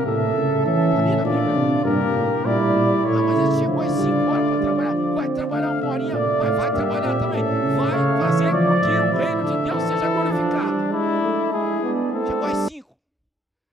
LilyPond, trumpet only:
\new Staff \with { instrumentName = "Trumpet" } { \time 3/4 \key d \minor \tempo 4 = 100 e''4 e''4 d''4 | bes'4 d''4 cis''4 | d''2~ d''8 r8 | f''8 e''8 d''8 f''8 e''4 |
e''4 f''8 e''8 d''8 e''8 | e''4 a'4 d'4 | e'4 gis'8 r8 a'4 | }